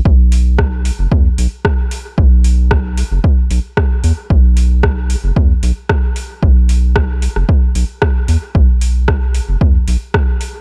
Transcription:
<<
  \new Staff \with { instrumentName = "Analog synth bass" } { \clef bass \time 4/4 \key e \mixolydian \tempo 4 = 113 b,,4. r16 fis,,16 e,16 r16 b,,16 r4 r16 | b,,4. r16 fis,,16 r8 b,,16 r8. e,16 r16 | b,,4. r16 fis,,16 e,16 r16 b,,16 r4 r16 | b,,4. r16 fis,,16 r8 b,,16 r8. e,16 r16 |
b,,4. r16 fis,,16 e,16 r16 b,,16 r4 r16 | }
  \new DrumStaff \with { instrumentName = "Drums" } \drummode { \time 4/4 bd8 hho8 <bd ss>8 hho8 bd8 hho8 <bd ss>8 hho8 | bd8 hho8 <bd ss>8 hho8 bd8 hho8 <bd ss>8 hho8 | bd8 hho8 <bd ss>8 hho8 bd8 hho8 <bd ss>8 hho8 | bd8 hho8 <bd ss>8 hho16 ss16 bd8 hho8 <bd ss>8 hho8 |
bd8 hho8 <bd ss>8 hho8 bd8 hho8 <bd ss>8 hho8 | }
>>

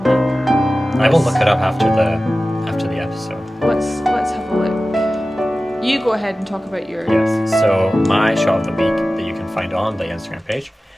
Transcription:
<<
  \new Staff \with { instrumentName = "Felt piano" } { \time 4/4 \key a \dorian \tempo 4 = 70 << { c''8 g''4 fis''8 g''4. r8 | \key d \major d''8 fis''4 e''8 d''4. r8 | cis''8 e''4 d''8 cis''4. r8 | } \\ { ees'2 cis''2 | fis'2 fis'2 | e'2 e'2 | } >> }
  \new Staff \with { instrumentName = "Felt piano" } { \clef bass \time 4/4 \key a \dorian c,8 g,8 c4 a,8 e8 cis'4 | \key d \major d,4 <fis a d'>2. | a,4 <cis e a>2. | }
>>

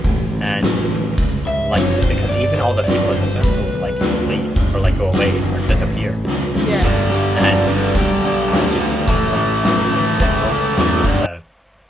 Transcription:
<<
  \new Staff \with { instrumentName = "Electric slide guitar" } { \time 4/4 \key a \mixolydian \tempo 4 = 106 r2 r8 e''8 cis''8 c''8 | d''8 c''8 d''8 c''8 b'4. r8 | r1 | r8 g'8 d''8 b'8 g'4. r8 |
r1 | }
  \new Staff \with { instrumentName = "Overdriven electric guitar" } { \clef bass \time 4/4 \key a \mixolydian r1 | r1 | r1 | <g, d g>8 <g, d g>8 <g, d g>8 <g, d g>8 <g, d g>8 <g, d g>8 <g, d g>8 <g, d g>8 |
<a, e a>8 <a, e a>8 <a, e a>8 <a, e a>8 <a, e a>8 <a, e a>8 <a, e a>8 <g, d g>8 | }
  \new Staff \with { instrumentName = "Picked electric bass" } { \clef bass \time 4/4 \key a \mixolydian a,,8 a,,8 a,,8 a,,8 cis,8 cis,8 fis,,8 g,,8 | g,,8 g,,8 g,,8 g,,8 b,,8 b,,8 d,8 d,8 | fis,,8 fis,,8 fis,,8 fis,,8 a,,8 a,,8 cis,8 cis,8 | g,,8 g,,8 g,,8 g,,8 b,,8 b,,8 d,8 d,8 |
a,,8 a,,8 a,,8 a,,8 cis,8 cis,8 e,8 g,,8 | }
  \new DrumStaff \with { instrumentName = "Drums" } \drummode { \time 4/4 <hho bd>4 <hho sn>4 <hho bd>4 <hho sn>8 bd8 | hho4 <hho sn>4 <hho bd>4 <hho sn>4 | <hho bd>8 bd8 <hho sn>8. sn16 <hho bd>4 sn8 sn16 sn16 | <hho bd>4 <hho sn>8. sn16 <hho bd>4 <hho sn>4 |
<hho bd>4 <hho sn>4 <hho bd>4 <hho sn>8 bd8 | }
>>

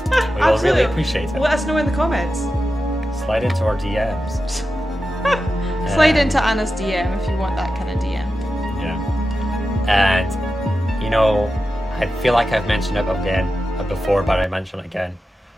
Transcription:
<<
  \new Staff \with { instrumentName = "Synth keys" } { \time 4/4 \key bes \minor \tempo 4 = 133 r8 aes''8 des''2 bes''4~ | bes''8 bes''8 aes''2 des''8 bes''8 | a''8 f''8 ees''2 a''4~ | a''8 a''8 f''2 ees''8 a''8 |
bes''8 aes''8 des''2 bes''4~ | bes''8 bes''8 aes''2 des''8 bes''8 | a''8 f''8 ees''2 a''4~ | a''8 a''8 f''2 ees''8 a''8 | }
  \new Staff \with { instrumentName = "Synth texture" } { \time 4/4 \key bes \minor <aes' des'' bes''>1~ | <aes' des'' bes''>1 | <f' ees'' a''>1~ | <f' ees'' a''>1 |
<aes' des'' bes''>1~ | <aes' des'' bes''>1 | <f' ees'' a''>1~ | <f' ees'' a''>1 | }
  \new Staff \with { instrumentName = "Ambient pad" } { \time 4/4 \key bes \minor <aes bes des'>1~ | <aes bes des'>1 | <f c' ees' a'>1~ | <f c' ees' a'>1 |
<aes bes des'>1~ | <aes bes des'>1 | <f c' ees' a'>1~ | <f c' ees' a'>1 | }
  \new Staff \with { instrumentName = "808-style bass" } { \clef bass \time 4/4 \key bes \minor bes,,4. bes,,2~ bes,,8 | bes,,4. bes,,2 f,8 | f,,4 c,8 f,,2~ f,,8 | f,,4. f,,2 f,,8 |
bes,,4. bes,,2~ bes,,8 | bes,,4. bes,,2 f,8 | f,,4 c,8 f,,2~ f,,8 | f,,4. f,,2 f,,8 | }
  \new DrumStaff \with { instrumentName = "Drums" } \drummode { \time 4/4 \tuplet 3/2 { hh16 hh16 hh16 r16 r16 r16 } r4 r4 r4 | r4 r4 r4 r4 | r4 r4 r4 r4 | r4 r4 r4 r4 |
r4 r4 r4 r4 | r4 r4 r4 r4 | r4 r4 r4 r4 | r4 r4 r4 r4 | }
>>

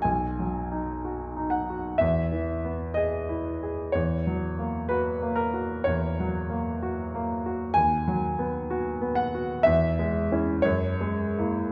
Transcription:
<<
  \new Staff \with { instrumentName = "Grand piano" } { \time 4/4 \key b \major \tempo 4 = 62 gis''4. fis''8 e''4 dis''4 | cis''4 b'8 ais'8 cis''4. r8 | gis''4. fis''8 e''4 cis''4 | }
  \new Staff \with { instrumentName = "Grand piano" } { \time 4/4 \key b \major \tuplet 3/2 { b,,8 fis8 dis'8 fis'8 dis'8 fis'8 e,8 e8 b8 gis'8 e'8 gis'8 } | \tuplet 3/2 { e,8 fis8 ais8 fis'8 ais8 fis'8 e,8 fis8 ais8 fis'8 ais8 fis'8 } | \tuplet 3/2 { dis,8 fis8 b8 fis'8 b8 fis'8 e,8 gis8 <cis' e'>8 fis,8 gis8 <ais e'>8 } | }
>>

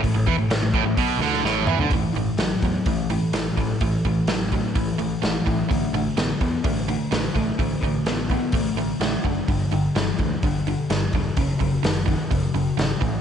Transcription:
<<
  \new Staff \with { instrumentName = "Overdriven electric guitar" } { \clef bass \time 4/4 \key a \major \tempo 4 = 127 a,16 a,16 e16 a,16 a,16 a,16 a,16 a,16 b,8 d8 a,8 e16 d16 | <a, e>8 <a, e>8 <a, fis>8 <a, fis>8 <a, e>8 <a, e>8 <a, e>8 <a, e>8 | <a, e>8 <a, e>8 <a, fis>8 <a, fis>8 <a, e>8 <a, e>8 <a, e>8 <a, e>8 | <d a>8 <d a>8 <d b>8 <d b>8 <d a>8 <d a>8 <d a>8 <d a>8 |
<d a>8 <d a>8 <d b>8 <d b>8 <d a>8 <d a>8 <d a>8 <d a>8 | <g, d>8 <g, d>8 <g, e>8 <g, e>8 <g, d>8 <g, d>8 <g, d>8 <g, d>8 | <fis, cis>8 <fis, cis>8 <fis, dis>8 <fis, dis>8 <fis, cis>8 <fis, cis>8 <fis, cis>8 <a, e>8 | }
  \new Staff \with { instrumentName = "Overdriven electric guitar" } { \clef bass \time 4/4 \key a \major a,16 a,16 e16 a,16 a,16 a,16 a,16 a,16 b,8 d8 a,8 e16 d16 | <a, e>8 <a, e>8 <a, fis>8 <a, fis>8 <a, e>8 <a, e>8 <a, e>8 <a, e>8 | <a, e>8 <a, e>8 <a, fis>8 <a, fis>8 <a, e>8 <a, e>8 <a, e>8 <a, e>8 | <d a>8 <d a>8 <d b>8 <d b>8 <d a>8 <d a>8 <d a>8 <d a>8 |
<d a>8 <d a>8 <d b>8 <d b>8 <d a>8 <d a>8 <d a>8 <d a>8 | <g, d>8 <g, d>8 <g, e>8 <g, e>8 <g, d>8 <g, d>8 <g, d>8 <g, d>8 | <fis, cis>8 <fis, cis>8 <fis, dis>8 <fis, dis>8 <fis, cis>8 <fis, cis>8 <fis, cis>8 <a, e>8 | }
  \new Staff \with { instrumentName = "Picked electric bass" } { \clef bass \time 4/4 \key a \major a,,16 a,,16 e,16 a,,16 a,,16 a,,16 a,,16 a,,16 b,,8 d,8 a,,8 e,16 d,16 | a,,8 a,,8 a,,8 e,8 a,,4 a,,8 a,,8 | a,,8 a,,8 a,,4 a,,8 a,,8 a,,8 a,,8 | a,,8 a,,8 a,,8 e,8 a,,4 a,,8 a,,8 |
a,,8 a,,8 a,,4 a,,8 a,,8 a,,8 fis,,8 | g,,8 g,,8 g,,8 d,8 g,,4 g,,8 e,,8 | fis,,8 fis,,8 fis,,4 fis,,8 fis,,8 gis,,8 a,,8 | }
  \new DrumStaff \with { instrumentName = "Drums" } \drummode { \time 4/4 <hho bd>8 bd8 <hho sn>8 bd8 <hho bd>8 sn16 sn16 sn8 toml16 tomfh16 | <hho bd>8 hho8 <hho sn>8 <hho bd>8 <hho bd>8 hho8 <hho sn>8 <hho bd>8 | <hho bd>8 <hho bd>8 <hho sn>8 <hho bd>8 <hho bd>8 hho8 <hho sn>8 <hho bd>8 | <hho bd>8 hho8 <hho sn>8 <hho bd>8 <hho bd>8 hho8 <hho sn>8 <hho bd>8 |
<hho bd>8 <hho bd>8 <hho sn>8 <hho bd>8 <hho bd>8 hho8 <hho sn>8 <hho bd>8 | <hho bd>8 hho8 <hho sn>8 <hho bd>8 <hho bd>8 hho8 <hho sn>8 <hho bd>8 | <hho bd>8 <hho bd>8 <hho sn>8 <hho bd>8 <hho bd>8 hho8 <hho sn>8 <hho bd>8 | }
>>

